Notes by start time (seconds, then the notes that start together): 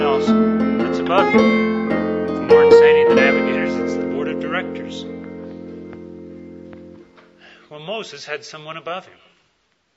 Already playing: F2 A3 D#4 A4
0.27 A3
0.60 C4
0.79 F2 C4
1.18 G#4
1.33 A3
1.38 C5
1.90 F2 D#4
2.28 D#4
2.49 F#2 A#4
2.71 A#4
3.06 F2 A3
3.11 C4 D#4
3.17 C5